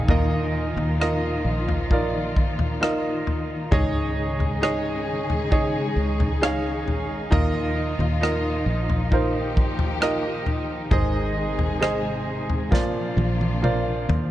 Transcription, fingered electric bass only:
0.08 0.73 D#2 medium
0.76 1.41 D#2 medium
1.45 3.68 A#1 medium
3.72 5.93 C#2 medium
5.96 6.86 C#2 medium
6.86 7.28 A#1 medium
7.32 7.96 D#2 medium
7.99 8.63 D#2 medium
8.66 10.87 A#1 medium
10.91 12.72 G#1 medium
12.72 13.15 A#1 medium
13.17 14.05 A#1 medium
14.09 14.31 D#2 medium

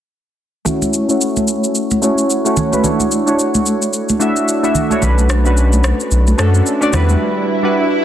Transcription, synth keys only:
0.65 0.99 A3 medium
0.65 0.99 C#4 medium
0.65 1.00 E4 medium
0.65 1.00 F#4 medium
0.65 1.00 C#5 medium
1.08 1.84 A3 medium
1.08 1.85 C#4 medium
1.08 1.85 E4 medium
1.08 1.85 F#4 medium
1.08 1.85 C#5 medium
2.02 2.36 A3 medium
2.02 2.36 C#4 medium
2.02 2.36 E4 medium
2.02 2.37 F#4 medium
2.02 2.37 C#5 medium
2.45 2.66 A3 medium
2.45 2.66 C#4 medium
2.45 2.67 E4 medium
2.45 2.67 F#4 medium
2.45 2.67 C#5 medium
2.72 2.81 A3 medium
2.72 2.82 C#4 medium
2.72 2.82 E4 medium
2.72 2.82 F#4 medium
2.72 2.83 B4 medium
2.83 3.17 A3 medium
2.83 3.18 D4 medium
2.83 3.18 E4 medium
2.83 3.18 F#4 medium
2.83 3.18 C#5 medium
3.26 4.02 A3 medium
3.26 4.03 D4 medium
3.26 4.03 E4 medium
3.26 4.03 F#4 medium
3.26 4.04 C#5 medium
4.19 4.54 A3 medium
4.19 4.54 D4 medium
4.19 4.54 E4 medium
4.19 4.55 F#4 medium
4.19 4.55 E5 medium
4.63 4.84 A3 medium
4.63 4.85 D4 medium
4.63 4.85 E4 medium
4.63 4.85 F#4 medium
4.63 4.85 E5 medium
4.90 5.00 A3 medium
4.90 5.00 D4 medium
4.90 5.00 E4 medium
4.90 5.01 F#4 medium
4.90 5.01 C#5 medium
5.01 5.36 A3 medium
5.01 5.36 C#4 medium
5.01 5.36 D4 medium
5.01 5.36 F#4 medium
5.01 5.37 B4 medium
5.45 6.21 A3 medium
5.45 6.21 C#4 medium
5.45 6.21 D4 medium
5.45 6.21 F#4 medium
5.45 6.22 B4 medium
6.38 6.72 A3 medium
6.38 6.72 C#4 medium
6.38 6.72 D4 medium
6.38 6.73 F#4 medium
6.38 6.73 A4 medium
6.81 6.93 A3 medium
6.81 6.93 C#4 medium
6.81 6.92 D4 medium
6.81 6.93 F#4 medium
6.81 6.94 D5 medium
6.92 7.47 G3 medium
6.92 7.48 D4 medium
6.92 7.48 E4 medium
6.92 7.48 F#4 medium
6.92 7.49 B4 medium
7.63 8.04 G3 medium
7.63 8.04 D4 medium
7.63 8.04 E4 medium
7.63 8.04 F#4 medium
7.63 8.04 B4 medium

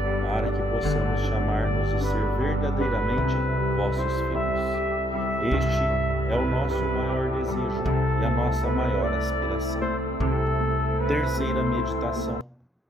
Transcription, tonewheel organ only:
0.00 7.82 G3 medium
0.00 3.13 B3 medium
0.00 3.13 D4 medium
0.00 3.14 F#4 medium
0.00 7.82 A4 medium
3.16 12.41 C4 medium
3.16 7.81 E4 medium
7.85 12.41 E4 medium
7.85 12.41 A4 medium

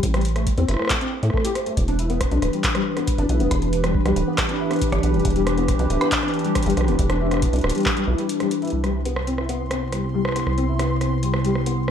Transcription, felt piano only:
0.14 0.18 G3 loud
0.36 0.43 A3 medium
0.58 0.62 C4 loud
0.69 0.79 E4 medium
0.79 0.89 A3 medium
1.01 1.08 C4 medium
1.23 1.30 A3 medium
1.34 1.40 A3 medium
1.45 1.49 G4 loud
1.56 1.66 C5 medium
1.66 1.73 A3 medium
1.88 1.92 D4 loud
1.99 2.09 E4 medium
2.10 2.20 B3 medium
2.32 2.38 D4 medium
2.53 2.63 G3 medium
2.75 2.79 G3 loud
2.97 3.03 B3 medium
3.18 3.22 D4 loud
3.29 3.39 E4 medium
3.40 3.50 B3 medium
3.62 3.69 D4 medium
3.84 3.94 G3 medium
4.06 4.09 G3 loud
4.27 4.34 B3 medium
4.49 4.53 D4 loud
4.60 4.70 E4 medium
4.71 4.81 B3 medium
4.92 4.99 D4 medium
5.14 5.24 G3 medium
5.36 5.40 G3 loud
5.58 5.64 B3 medium
5.79 5.83 D4 loud
5.90 6.00 E4 medium
6.01 6.11 B3 medium
6.23 6.29 D4 medium
6.44 6.55 G3 medium
6.66 6.70 G3 loud
6.88 6.95 B3 medium
7.10 7.14 D4 loud
7.21 7.31 E4 medium
7.32 7.42 B3 medium
7.53 7.60 D4 medium
7.75 7.85 G3 medium
7.97 8.01 G3 loud
8.08 8.14 E4 medium
8.19 8.23 G3 medium
8.40 8.44 G3 medium
8.62 8.69 E4 medium
8.84 8.88 G3 medium
9.05 9.12 B3 medium
9.27 9.31 C4 medium
9.38 9.48 E4 medium
9.49 9.59 B3 medium
9.71 9.77 C4 medium
9.92 10.02 G3 medium
10.14 10.18 G3 medium
10.36 10.43 B3 medium
10.58 10.62 C4 medium
10.69 10.79 E4 medium
10.79 10.89 B3 medium
11.01 11.08 C4 medium
11.23 11.33 G3 medium
11.45 11.49 G3 medium
11.66 11.73 B3 medium

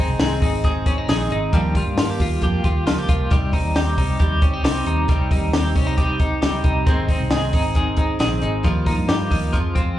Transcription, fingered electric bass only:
0.08 0.18 C2 medium
0.19 0.38 C2 medium
0.42 1.05 G#1 medium
1.08 1.27 A#1 loud
1.31 1.50 G#1 medium
1.53 1.81 D#2 loud
1.86 1.95 G2 loud
1.98 2.16 G2 medium
2.20 2.39 D#2 medium
2.42 2.61 F2 medium
2.64 2.83 D#2 loud
2.86 3.05 C#2 medium
3.09 3.28 C2 medium
3.31 3.59 C2 loud
3.64 3.74 D#2 medium
3.76 3.94 D#2 medium
3.98 4.17 C2 medium
4.20 4.42 D#2 medium
4.42 4.61 C#2 medium
4.63 4.83 C2 loud
4.86 5.05 D#2 loud
5.09 5.37 C2 loud
5.42 5.51 D#2 medium
5.53 5.72 D#2 loud
5.76 6.39 C2 medium
6.43 6.61 C#2 medium
6.65 6.83 C2 loud
6.87 7.15 G#1 loud
7.20 7.30 C2 medium
7.31 7.50 C2 medium
7.53 8.16 G#1 medium
8.20 8.39 A#1 loud
8.42 8.61 G#1 medium
8.64 8.93 D#2 loud
8.98 9.07 G2 medium
9.09 9.28 G2 loud
9.31 9.50 D#2 medium
9.54 9.92 F2 loud

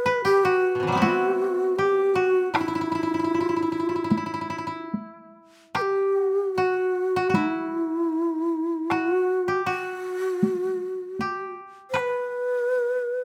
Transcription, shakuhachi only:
0.00 0.22 B4 medium
0.25 0.45 G4 medium
0.44 1.00 F#4 medium
1.01 1.78 F#4 medium
1.76 2.16 G4 medium
2.14 2.53 F#4 medium
2.54 3.37 E4 medium
3.37 3.59 F4 medium
3.59 3.84 E4 medium
3.84 4.06 F4 medium
4.06 4.88 E4 medium
5.78 6.57 G4 medium
5.78 5.83 B4 medium
6.56 7.37 F#4 medium
7.36 7.50 D#4 medium
7.50 8.92 E4 medium
8.92 9.15 E4 medium
9.15 9.67 F#4 medium
9.67 11.53 F#4 medium
11.90 12.01 C5 medium
12.00 13.24 B4 medium

